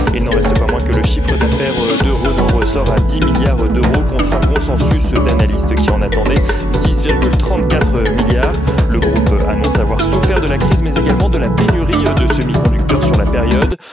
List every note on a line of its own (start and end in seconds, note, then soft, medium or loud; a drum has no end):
0.00 1.97 A3 medium
0.00 1.97 B3 medium
0.07 0.57 F#1 loud
0.07 1.99 C#3 medium
0.07 0.20 A3 medium
0.07 0.42 C#4 medium
0.07 0.42 G#4 medium
0.07 0.42 A4 medium
0.07 0.42 B4 medium
0.07 3.90 G#5 medium
0.07 kick loud
0.07 cross-stick medium
0.07 closed hi-hat medium
0.07 djembe tone medium
0.07 djembe bass medium
0.07 shaker medium
0.21 low conga medium
0.21 shaker soft
0.31 0.43 G#4 loud
0.31 closed hi-hat soft
0.44 0.55 A3 medium
0.44 0.90 C#4 medium
0.44 0.90 G#4 medium
0.44 0.90 A4 medium
0.44 0.90 C#5 loud
0.44 closed hi-hat soft
0.44 djembe slap medium
0.44 djembe tone medium
0.44 shaker medium
0.55 1.52 C#2 medium
0.55 0.63 A4 loud
0.55 kick medium
0.55 closed hi-hat medium
0.55 shaker medium
0.69 0.79 G#4 medium
0.69 cross-stick medium
0.69 djembe tone medium
0.69 shaker soft
0.79 closed hi-hat soft
0.79 high conga medium
0.92 1.26 C#4 medium
0.92 1.26 G#4 medium
0.92 1.26 A4 medium
0.92 1.26 B4 medium
0.92 closed hi-hat soft
0.92 djembe tone medium
0.92 high conga medium
0.92 low conga loud
0.92 shaker medium
1.04 kick loud
1.04 closed hi-hat medium
1.04 reverse cymbal medium
1.04 shaker medium
1.17 shaker soft
1.28 1.35 G#4 loud
1.28 closed hi-hat soft
1.28 high conga medium
1.28 djembe tone medium
1.28 low conga medium
1.41 1.51 A3 medium
1.41 1.50 C#4 medium
1.41 1.50 G#4 medium
1.41 1.50 A4 medium
1.41 1.50 B4 medium
1.41 cross-stick medium
1.41 closed hi-hat soft
1.41 shaker medium
1.52 1.98 C#4 medium
1.52 1.98 G#4 medium
1.52 1.98 A4 medium
1.52 1.98 B4 medium
1.52 closed hi-hat medium
1.52 djembe tone medium
1.52 low conga medium
1.52 shaker medium
1.65 high conga medium
1.65 shaker soft
1.77 djembe tone medium
1.77 high conga medium
1.89 2.00 C#4 medium
1.89 closed hi-hat soft
1.89 shaker medium
2.00 3.06 F#1 medium
2.00 5.84 E3 medium
2.00 2.13 F#3 medium
2.00 3.92 A3 medium
2.00 3.93 B3 medium
2.00 2.35 E4 medium
2.00 2.35 G#4 medium
2.00 2.35 A4 medium
2.00 2.35 B4 medium
2.00 kick loud
2.00 cross-stick medium
2.00 closed hi-hat medium
2.00 crash medium
2.00 djembe bass medium
2.00 shaker medium
2.14 low conga loud
2.14 shaker soft
2.25 2.37 E4 loud
2.25 djembe tone medium
2.38 2.48 F#3 medium
2.38 2.84 E4 medium
2.38 2.83 G#4 medium
2.38 2.84 A4 medium
2.38 2.83 C#5 medium
2.38 closed hi-hat soft
2.38 shaker medium
2.49 2.56 F#4 loud
2.49 kick loud
2.49 closed hi-hat medium
2.49 djembe tone medium
2.49 shaker medium
2.62 2.73 E4 medium
2.62 cross-stick medium
2.62 shaker soft
2.73 closed hi-hat soft
2.73 high conga medium
2.73 djembe tone medium
2.86 3.19 E4 medium
2.86 3.19 G#4 medium
2.86 3.19 A4 medium
2.86 3.19 B4 medium
2.86 closed hi-hat soft
2.86 high conga medium
2.86 low conga loud
2.86 shaker medium
2.97 kick loud
2.97 closed hi-hat medium
2.97 high conga medium
2.97 low conga loud
2.97 shaker medium
3.09 djembe tone medium
3.09 shaker soft
3.21 3.90 B1 medium
3.21 3.29 E4 loud
3.21 3.56 E4 medium
3.21 3.56 G#4 medium
3.21 3.56 A4 medium
3.21 3.56 B4 medium
3.21 closed hi-hat soft
3.21 high conga loud
3.35 3.45 F#3 medium
3.35 closed hi-hat soft
3.35 djembe tone medium
3.35 djembe bass medium
3.35 shaker medium
3.46 kick loud
3.46 closed hi-hat medium
3.46 shaker medium
3.58 3.92 E4 medium
3.58 3.92 G#4 medium
3.58 3.92 A4 medium
3.58 3.92 B4 medium
3.58 djembe tone medium
3.58 shaker soft
3.70 mid tom medium
3.83 3.93 A3 medium
3.83 closed hi-hat soft
3.83 djembe slap medium
3.83 high conga medium
3.83 shaker medium
3.94 4.44 F#1 loud
3.94 4.07 E3 medium
3.94 5.86 G#3 medium
3.94 5.86 D4 medium
3.94 4.29 E4 medium
3.94 7.77 F#4 medium
3.94 4.29 F#4 medium
3.94 4.29 G#4 medium
3.94 4.29 D5 medium
3.94 kick loud
3.94 cross-stick medium
3.94 closed hi-hat soft
3.94 djembe tone medium
3.94 djembe bass medium
3.94 shaker medium
4.07 low conga medium
4.07 shaker soft
4.19 4.31 D4 loud
4.19 djembe tone medium
4.32 4.42 E3 medium
4.32 4.77 E4 medium
4.32 4.77 F#4 medium
4.32 4.77 G#4 medium
4.32 4.77 E5 loud
4.32 closed hi-hat soft
4.32 djembe slap medium
4.32 shaker medium
4.42 5.84 C#2 medium
4.42 4.50 E4 loud
4.42 kick loud
4.42 closed hi-hat medium
4.42 djembe tone medium
4.42 shaker medium
4.56 4.66 D4 medium
4.56 cross-stick loud
4.56 shaker soft
4.66 closed hi-hat soft
4.66 high conga medium
4.80 5.13 E4 medium
4.80 5.13 F#4 medium
4.80 5.13 G#4 medium
4.80 5.13 D5 medium
4.80 closed hi-hat soft
4.80 djembe tone medium
4.80 high conga medium
4.80 low conga loud
4.80 shaker medium
4.91 kick loud
4.91 closed hi-hat medium
4.91 shaker medium
5.04 mid tom medium
5.04 djembe tone medium
5.04 shaker soft
5.15 5.23 D4 loud
5.15 5.50 E4 medium
5.15 5.50 F#4 medium
5.15 5.50 G#4 medium
5.15 5.50 C#5 medium
5.15 closed hi-hat soft
5.15 high conga loud
5.15 low conga medium
5.28 5.38 E3 medium
5.28 closed hi-hat soft
5.28 djembe tone medium
5.28 shaker medium
5.39 kick loud
5.39 closed hi-hat medium
5.39 low conga medium
5.39 shaker medium
5.53 5.85 E4 medium
5.53 5.85 F#4 medium
5.53 5.85 G#4 medium
5.53 5.85 D5 medium
5.53 high conga medium
5.53 shaker soft
5.63 djembe tone medium
5.63 high conga medium
5.77 5.87 G#3 medium
5.77 closed hi-hat soft
5.77 shaker medium
5.87 6.93 F#1 medium
5.87 7.79 D3 medium
5.87 11.64 A3 medium
5.87 7.80 B3 medium
5.87 6.01 B3 medium
5.87 6.22 D4 medium
5.87 6.22 F#4 medium
5.87 6.22 A4 medium
5.87 6.22 B4 medium
5.87 kick loud
5.87 cross-stick medium
5.87 closed hi-hat soft
5.87 djembe tone medium
5.87 djembe bass medium
5.87 shaker medium
6.01 low conga medium
6.01 shaker soft
6.12 6.24 A4 loud
6.12 djembe tone medium
6.25 6.35 B3 medium
6.25 6.71 D4 medium
6.25 6.71 F#4 medium
6.25 6.71 A4 medium
6.25 6.71 C#5 loud
6.25 closed hi-hat soft
6.25 shaker medium
6.36 6.43 B4 loud
6.36 kick loud
6.36 closed hi-hat medium
6.36 shaker medium
6.49 6.60 A4 medium
6.49 cross-stick loud
6.49 djembe tone medium
6.49 shaker soft
6.60 closed hi-hat soft
6.60 high conga medium
6.73 7.06 D4 medium
6.73 7.06 F#4 medium
6.73 7.06 A4 medium
6.73 7.06 B4 medium
6.73 closed hi-hat soft
6.73 high conga medium
6.73 djembe tone medium
6.73 low conga medium
6.73 shaker medium
6.85 kick loud
6.85 closed hi-hat medium
6.85 high conga loud
6.85 low conga loud
6.85 shaker medium
6.97 djembe tone medium
6.97 shaker soft
7.09 7.77 B1 medium
7.09 7.43 D4 medium
7.09 7.43 F#4 medium
7.09 7.16 A4 loud
7.09 7.43 A4 medium
7.09 7.43 B4 medium
7.09 closed hi-hat soft
7.09 high conga loud
7.22 7.32 B3 medium
7.22 closed hi-hat soft
7.22 djembe bass medium
7.22 shaker medium
7.33 kick loud
7.33 closed hi-hat soft
7.33 djembe tone medium
7.33 shaker medium
7.46 7.79 D4 medium
7.46 7.79 F#4 medium
7.46 7.79 A4 medium
7.46 7.79 B4 medium
7.46 shaker soft
7.57 mid tom medium
7.57 djembe tone medium
7.70 7.80 D4 medium
7.70 closed hi-hat soft
7.70 djembe slap medium
7.70 high conga loud
7.70 shaker medium
7.81 8.31 F#1 medium
7.81 9.73 C#3 medium
7.81 7.94 A3 medium
7.81 9.73 B3 medium
7.81 8.16 C#4 medium
7.81 8.16 G#4 medium
7.81 8.16 A4 medium
7.81 8.16 B4 medium
7.81 11.65 G#5 medium
7.81 kick loud
7.81 cross-stick medium
7.81 closed hi-hat medium
7.81 djembe tone medium
7.81 djembe bass medium
7.81 shaker medium
7.94 low conga loud
7.94 shaker soft
8.05 8.18 G#4 loud
8.18 8.29 A3 medium
8.18 8.64 C#4 medium
8.18 8.64 G#4 medium
8.18 8.64 A4 medium
8.18 8.64 C#5 loud
8.18 closed hi-hat soft
8.18 djembe slap medium
8.18 djembe tone medium
8.18 shaker medium
8.30 9.71 C#2 medium
8.30 8.37 A4 medium
8.30 kick loud
8.30 closed hi-hat medium
8.30 shaker medium
8.43 8.53 G#4 medium
8.43 cross-stick medium
8.43 djembe tone medium
8.43 shaker soft
8.54 closed hi-hat soft
8.54 high conga medium
8.67 9.00 C#4 medium
8.67 9.00 G#4 medium
8.67 9.00 A4 medium
8.67 9.00 B4 medium
8.67 closed hi-hat soft
8.67 high conga medium
8.67 djembe tone medium
8.67 low conga loud
8.67 shaker medium
8.78 kick loud
8.78 closed hi-hat medium
8.78 djembe slap medium
8.78 shaker medium
8.91 mid tom medium
8.91 shaker soft
9.02 9.37 C#4 medium
9.02 9.09 G#4 loud
9.02 9.37 G#4 medium
9.02 9.37 A4 medium
9.02 9.37 B4 medium
9.02 closed hi-hat soft
9.02 high conga medium
9.02 djembe tone medium
9.02 low conga medium
9.16 9.26 A3 medium
9.16 closed hi-hat soft
9.16 shaker medium
9.26 kick loud
9.26 closed hi-hat medium
9.26 djembe tone medium
9.26 low conga medium
9.26 shaker medium
9.39 9.72 C#4 medium
9.39 9.72 G#4 medium
9.39 9.72 A4 medium
9.39 9.72 B4 medium
9.39 high conga medium
9.39 shaker soft
9.50 high conga medium
9.50 djembe tone medium
9.64 9.74 C#4 medium
9.64 closed hi-hat soft
9.64 shaker medium
9.75 10.80 F#1 loud
9.75 13.58 E3 medium
9.75 9.88 F#3 medium
9.75 11.67 B3 medium
9.75 10.09 E4 medium
9.75 10.09 G#4 medium
9.75 10.09 A4 medium
9.75 10.09 B4 medium
9.75 kick loud
9.75 cross-stick medium
9.75 closed hi-hat medium
9.75 djembe bass medium
9.75 shaker medium
9.87 low conga medium
9.87 shaker soft
9.99 10.11 E4 loud
9.99 djembe tone medium
10.12 10.58 E4 medium
10.12 10.58 G#4 medium
10.12 10.58 A4 medium
10.12 10.58 C#5 medium
10.12 closed hi-hat soft
10.12 shaker medium
10.23 10.30 F#4 medium
10.23 kick loud
10.23 closed hi-hat medium
10.23 djembe tone medium
10.23 shaker medium
10.36 10.47 E4 medium
10.36 cross-stick medium
10.36 shaker soft
10.47 closed hi-hat soft
10.47 high conga medium
10.47 djembe tone medium
10.60 10.71 F#3 medium
10.60 10.94 E4 medium
10.60 10.93 G#4 medium
10.60 10.93 A4 medium
10.60 10.94 B4 medium
10.60 closed hi-hat soft
10.60 high conga medium
10.60 low conga loud
10.60 shaker medium
10.71 kick loud
10.71 closed hi-hat medium
10.71 high conga medium
10.71 low conga medium
10.71 shaker medium
10.84 djembe tone medium
10.84 shaker soft
10.95 11.64 B1 medium
10.95 11.03 E4 loud
10.95 11.30 E4 medium
10.95 11.30 G#4 medium
10.95 11.30 A4 medium
10.95 11.30 B4 medium
10.95 closed hi-hat soft
10.95 high conga medium
11.09 11.19 F#3 medium
11.09 closed hi-hat soft
11.09 djembe tone medium
11.09 djembe bass medium
11.09 shaker medium
11.20 kick loud
11.20 closed hi-hat medium
11.20 shaker medium
11.33 11.66 E4 medium
11.33 11.66 G#4 medium
11.33 11.66 A4 medium
11.33 11.66 B4 medium
11.33 djembe tone medium
11.33 shaker soft
11.44 mid tom medium
11.57 11.68 A3 medium
11.57 closed hi-hat soft
11.57 djembe slap medium
11.57 high conga loud
11.57 shaker medium
11.68 12.18 F#1 medium
11.68 11.81 E3 medium
11.68 13.60 G#3 medium
11.68 13.60 D4 medium
11.68 12.03 E4 medium
11.68 13.60 F#4 medium
11.68 12.03 F#4 medium
11.68 12.03 G#4 medium
11.68 12.03 D5 medium
11.68 kick loud
11.68 cross-stick medium
11.68 closed hi-hat medium
11.68 djembe tone medium
11.68 djembe bass loud
11.68 shaker medium
11.81 low conga medium
11.81 shaker soft
11.93 12.05 D4 loud
11.93 djembe tone medium
12.06 12.51 E4 medium
12.06 12.51 F#4 medium
12.06 12.51 G#4 medium
12.06 12.51 E5 loud
12.06 closed hi-hat soft
12.06 djembe slap medium
12.06 shaker medium
12.17 13.58 C#2 medium
12.17 12.24 E4 medium
12.17 kick loud
12.17 closed hi-hat medium
12.17 djembe tone medium
12.17 shaker medium
12.30 12.41 D4 medium
12.30 cross-stick medium
12.30 shaker soft
12.41 closed hi-hat soft
12.41 high conga medium
12.54 12.64 E3 medium
12.54 12.87 E4 medium
12.54 12.87 F#4 medium
12.54 12.87 G#4 medium
12.54 12.87 D5 medium
12.54 closed hi-hat soft
12.54 high conga medium
12.54 djembe tone medium
12.54 low conga loud
12.54 shaker medium
12.65 kick loud
12.65 closed hi-hat medium
12.65 shaker medium
12.79 mid tom medium
12.79 djembe tone medium
12.79 shaker soft
12.89 12.97 D4 loud
12.89 13.24 E4 medium
12.89 13.24 F#4 medium
12.89 13.24 G#4 medium
12.89 13.24 C#5 loud
12.89 closed hi-hat soft
12.89 high conga loud
12.89 low conga medium
13.02 13.12 E3 medium
13.02 closed hi-hat soft
13.02 djembe tone medium
13.02 shaker medium
13.13 kick medium
13.13 closed hi-hat medium
13.13 low conga medium
13.13 shaker medium
13.27 13.59 E4 medium
13.27 13.59 F#4 medium
13.27 13.59 G#4 medium
13.27 13.59 D5 medium
13.27 high conga medium
13.27 shaker soft
13.37 high conga medium
13.37 djembe tone medium
13.51 13.61 G#3 medium
13.51 closed hi-hat soft
13.51 shaker medium
13.61 13.72 F#1 loud
13.61 13.72 D3 medium
13.61 13.72 A3 medium
13.61 13.72 B3 medium
13.61 13.72 D4 medium
13.61 13.72 F#4 medium
13.61 13.72 A4 medium
13.61 13.72 B4 medium
13.61 kick loud
13.61 cross-stick medium
13.61 closed hi-hat medium
13.61 djembe tone medium
13.61 djembe bass loud
13.61 shaker medium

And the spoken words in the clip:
Il n'en reste pas moins que le chiffre d'affaires de Renault ressort à 10 milliards d'euros contre un consensus d'analystes qui en attendait 10,34 milliards. Le groupe annonce avoir souffert de la crise mais également de la pénurie de semi-conducteurs sur la période.